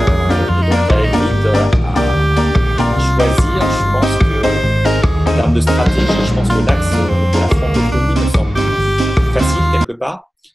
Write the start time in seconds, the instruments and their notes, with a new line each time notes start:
Already playing: tenor saxophone G#4
0.07 fingered electric bass F2, kick, cross-stick
0.29 clean electric guitar A#3 D4 F4 A#4, upright piano D4 F4 A#4 D5, tenor saxophone G4, closed hi-hat
0.49 fingered electric bass F2, tenor saxophone F4
0.62 tenor saxophone D#4
0.70 clean electric guitar A#3 D4 F4 A#4, upright piano D4 F4 A#4 D5, closed hi-hat
0.76 tenor saxophone D4
0.89 fingered electric bass A#1, tenor saxophone F4, kick, cross-stick
1.04 tenor saxophone D#4
1.12 fingered electric bass F1, clean electric guitar A#3 D4 F4 A#4, upright piano D4 F4 A#4 D5, closed hi-hat
1.20 tenor saxophone G4
1.30 fingered electric bass G1
1.54 clean electric guitar A#3 D4 G4 A#4, upright piano D4 G4 A#4 D5, closed hi-hat
1.73 fingered electric bass A#1, kick, cross-stick
1.95 fingered electric bass C2, clean electric guitar A#3 D4 G4 A#4, upright piano D4 G4 A#4 D5, tenor saxophone G4, closed hi-hat
2.13 fingered electric bass D2
2.36 clean electric guitar A#3 D4 G4 A#4, upright piano D4 G4 A#4 D5, closed hi-hat
2.55 fingered electric bass A#1, kick, cross-stick
2.78 fingered electric bass A#1, clean electric guitar A#3 D4 G4 A#4, upright piano D4 G4 A#4 D5, tenor saxophone F4, closed hi-hat
2.96 fingered electric bass C2
3.19 clean electric guitar C4 D#4 G4 C5, upright piano D#4 G4 C5 D#5, tenor saxophone G4, closed hi-hat
3.38 fingered electric bass G1, tenor saxophone F4, kick, cross-stick
3.61 clean electric guitar C4 D#4 G4 C5, upright piano D#4 G4 C5 D#5, tenor saxophone F4, closed hi-hat
3.80 fingered electric bass G1
4.02 clean electric guitar C4 D#4 G4 C5, upright piano D#4 G4 C5 D#5, tenor saxophone G4, closed hi-hat
4.21 fingered electric bass G#1, kick, cross-stick
4.43 fingered electric bass G1, clean electric guitar C4 D#4 G4 C5, upright piano D#4 G4 C5 D#5, tenor saxophone C5, closed hi-hat
4.63 fingered electric bass G#1
4.85 clean electric guitar C4 D#4 G#4 C5, upright piano D#4 G#4 C5 D#5, tenor saxophone A#4, closed hi-hat
5.02 fingered electric bass D#2, tenor saxophone G#4, kick, cross-stick
5.26 clean electric guitar C4 D#4 G#4 C5, upright piano D#4 G#4 C5 D#5, closed hi-hat
5.45 fingered electric bass D#2
5.67 clean electric guitar C4 D#4 G#4 C5, upright piano D#4 G#4 C5 D#5, tenor saxophone A#4, closed hi-hat
5.78 tenor saxophone B4
5.86 fingered electric bass C2, tenor saxophone C5, kick, snare
5.98 snare
6.08 fingered electric bass G#1, clean electric guitar C4 D#4 G#4 C5, upright piano D#4 G#4 C5 D#5, snare
6.19 snare
6.27 fingered electric bass A#1
6.50 clean electric guitar A#3 D4 F4 A#4, tenor saxophone F4, closed hi-hat
6.69 fingered electric bass F2, tenor saxophone D4, kick, cross-stick
6.91 clean electric guitar A#3 D4 F4 A#4, closed hi-hat
7.09 fingered electric bass F2, tenor saxophone C4
7.33 clean electric guitar A#3 D4 F4 A#4, closed hi-hat
7.45 tenor saxophone A#3 C4
7.51 fingered electric bass D2, kick, cross-stick
7.74 fingered electric bass A#1, clean electric guitar A#3 D4 F4 A#4, closed hi-hat
7.92 fingered electric bass C2, tenor saxophone D4
8.15 clean electric guitar C4 D#4 G4 C5, closed hi-hat
8.34 fingered electric bass G1, kick, cross-stick
8.55 clean electric guitar C4 D#4 G4 C5, tenor saxophone G4, closed hi-hat
8.77 fingered electric bass G1
8.98 clean electric guitar C4 D#4 G4 C5, closed hi-hat
9.17 fingered electric bass A#1, kick, cross-stick
9.31 tenor saxophone G4
9.39 fingered electric bass D2, clean electric guitar C4 D#4 G4 C5, tenor saxophone F4, closed hi-hat
9.58 fingered electric bass D#2
9.80 clean electric guitar A#3 D#4 G4 A#4, closed hi-hat